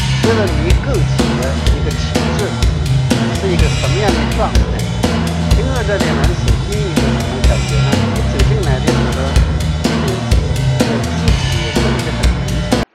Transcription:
0.00 C2
0.23 G2, snare, ride
0.47 C2, ride
0.70 C2, kick, ride
0.94 C2, ride
1.19 D2, snare, ride
1.42 D#2, ride
1.56 snare
1.66 D#2, kick, ride
1.91 D#2, ride
2.14 D#2, snare, ride
2.38 A#2, ride
2.62 D#2, kick, ride
2.86 C3, ride
3.09 A#2, snare, ride
3.34 E2, ride
3.48 snare
3.59 F1, kick, crash
3.82 F1, ride
4.06 C2, snare, ride
4.30 A#1, ride
4.55 A#1, kick, ride
4.79 A#1, ride
5.03 E2, snare, ride
5.27 ride
5.40 snare
5.51 D#2, kick, ride
5.76 D#2, ride
6.00 D#2, snare, ride
6.24 A#2, kick, ride
6.48 F1, kick, ride
6.71 D2, ride
6.95 C2, snare, ride
7.20 F1, ride
7.44 C2, kick, crash
7.68 C2, ride
7.91 G2, snare, ride
8.15 C2, ride
8.39 C2, kick, ride
8.63 C2, ride
8.87 C2, snare, ride
9.11 D#2, ride
9.25 snare
9.36 D#2, kick, ride
9.60 D#2, ride
9.84 D#2, snare, ride
10.08 A#2, ride
10.31 D#2, kick, ride
10.53 C3, ride
10.79 A#2, snare, ride
11.03 E2, ride
11.17 snare
11.28 F1, kick, crash
11.51 F1, ride
11.75 C2, snare, ride
11.98 A#1, ride
12.23 A#1, kick, ride
12.47 A#1, ride
12.72 A#1, snare, ride

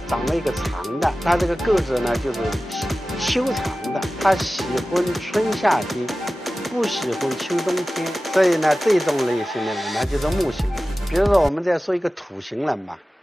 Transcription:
Already playing: F3 A3 C4 D4 F4 G4 A4 D5 G5
0.07 F1 F3 G3 A3 C4 D4 F4 G4 A4 C5 C6, closed hi-hat
0.20 A5
0.28 A5, kick, snare, closed hi-hat
0.47 closed hi-hat
0.57 F1 G3 D4 F4 A4 C5 D6, closed hi-hat
0.65 kick, snare, closed hi-hat
0.84 closed hi-hat
1.01 F1 F3 G3 A3 C4 D4 F4 G4 A4 C5, kick, snare, closed hi-hat
1.22 closed hi-hat
1.32 F1 G3 D4 F4 A4 C5, closed hi-hat
1.40 kick, snare, closed hi-hat
1.57 F1 F3 G3 A3 C4 D4 F4 G4 A4 C5 A5, closed hi-hat
1.69 G5
1.78 kick, snare, closed hi-hat
1.97 closed hi-hat
2.07 closed hi-hat
2.15 kick, snare, closed hi-hat
2.34 F5, closed hi-hat
2.44 F1 G3 D4 F4 A4 F5
2.51 F1 F3 G3 A3 C4 D4 F4 G4 A4 F5, kick, snare, closed hi-hat
2.72 G5, closed hi-hat
2.82 F1 G3 D4 F4 A4 C5, closed hi-hat
2.90 kick, snare, closed hi-hat
3.07 F1 F3 G3 A3 C4 D4 F4 G4 A4 C5, closed hi-hat
3.19 A5
3.28 kick, snare, closed hi-hat
3.47 G5, closed hi-hat
3.57 F1 G3 D4 F4 A4 C5, closed hi-hat
3.65 kick, snare, closed hi-hat
3.83 F3 A3 C4 D4 G4, closed hi-hat
4.01 A#1 F3 G3 C4 D4 F4 G4 A#4 C5, kick, snare, closed hi-hat, riser
4.22 snare, closed hi-hat
4.32 A#1 G3 D4 F4 A#4 C5, closed hi-hat
4.40 kick, snare, closed hi-hat
4.57 A#1 F3 G3 A#3 C4 D4 F4 A#4 C5 A5, snare, closed hi-hat
4.61 G4
4.69 G5
4.76 A#1 F3 G3 A#3 C4 D4 F4 G4 A#4 C5, kick, snare, closed hi-hat
4.97 snare, closed hi-hat
5.07 A#1 G3 D4 F4 A#4 C5, closed hi-hat
5.16 kick, snare, closed hi-hat
5.33 A#1 F3 G3 A#3 C4 D4 F4 G4 A#4 C5 A5, snare, closed hi-hat
5.44 G5
5.51 A#1 F3 G3 A#3 C4 D4 F4 A#4 C5, kick, snare, closed hi-hat
5.55 G4
5.72 snare, closed hi-hat
5.82 A#1 G3 D4 F4 A#4 C5, closed hi-hat
5.90 kick, snare, closed hi-hat
6.08 A#1 F3 G3 A#3 C4 D4 F4 G4 A#4 C5 A5, snare, closed hi-hat
6.20 G5
6.26 A#1 F3 G3 A#3 C4 D4 F4 G4 A#4 C5, kick, snare, closed hi-hat
6.47 snare, closed hi-hat
6.57 A#1 G3 D4 F4 A#4 C5, closed hi-hat
6.65 kick, snare, closed hi-hat
6.82 A#1 F3 G3 A#3 C4 D4 F4 G4 A#4 C5 A5, snare, closed hi-hat
6.94 G5
7.01 C2 E3 G3 A#3 C4 D4 E4 A4 A#4 C5 D5 E5 A5, kick, snare, closed hi-hat
7.05 G4
7.13 G5, snare
7.22 snare, closed hi-hat
7.32 C2 G3 D4 E4 A#4 C5, snare, closed hi-hat
7.39 C2 E3 G3 A#3 C4 D4 E4 G4 A#4 C5 A5, kick, snare, closed hi-hat
7.51 G5, snare
7.59 snare, closed hi-hat
7.69 C2 G3 D4 E4 A#4 C5, snare
7.76 C2 E3 G3 A#3 C4 D4 E4 G4 A#4 C5 A5, kick, snare, closed hi-hat
7.88 G5, snare
7.97 snare, closed hi-hat
8.07 C2 G3 D4 E4 A#4 C5, snare, closed hi-hat
8.14 C2 E3 G3 A#3 C4 D4 E4 G4 A#4 C5 A5, kick, snare, closed hi-hat
8.25 G5, snare
8.34 snare, closed hi-hat
8.44 C2 G3 D4 E4 A#4 C5, snare
8.51 C2 E3 G3 A#3 C4 D4 E4 G4 A#4 C5 A5, kick, snare, closed hi-hat
8.63 G5, snare
8.70 C2 E3 G3 A#3 C4 D4 E4 A#4 C5 A5, snare, closed hi-hat
8.74 G4
8.82 G5, snare, closed hi-hat
8.89 C2 E3 G3 A#3 C4 D4 E4 A#4 C5 A5, kick, snare, closed hi-hat
8.93 G4
9.00 G5, snare
9.07 C2 E3 G3 A#3 C4 D4 E4 A#4 C5 A5, snare, closed hi-hat
9.11 G4
9.19 G5, snare
9.28 A5, reverse cymbal
9.38 G5
9.47 A5
9.57 G5
9.65 A5
9.76 G5
9.84 A5
9.94 G5
10.03 F1 G3 D4 F4 A4 C5, kick, closed hi-hat, crash, impact
10.22 closed hi-hat
10.32 F1 G3 D4 F4 A4 C5, closed hi-hat
10.41 closed hi-hat
10.59 F1 G3 D4 F4 A4 C5 A5, kick, closed hi-hat
10.69 G5
10.78 snare, closed hi-hat
10.97 closed hi-hat
11.07 closed hi-hat
11.16 closed hi-hat
11.26 kick
11.34 F5, closed hi-hat
11.44 F1 G3 D4 F4 A4 F5

